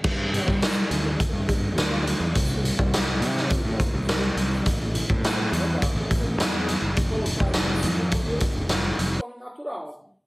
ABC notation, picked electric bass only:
X:1
M:4/4
L:1/16
Q:1/4=104
K:Am
V:1 name="Picked electric bass" clef=bass
G,,3 G,3 D,,2 z G,,3 D,,3 E,, | C,,3 C,,3 C,3 A,, z C,,3 C,,2 | A,,,3 A,,3 E,,2 z A,,,3 E,,3 ^F,,, | F,,,3 F,,,3 F,,3 D,, z F,,,3 F,,,2 |]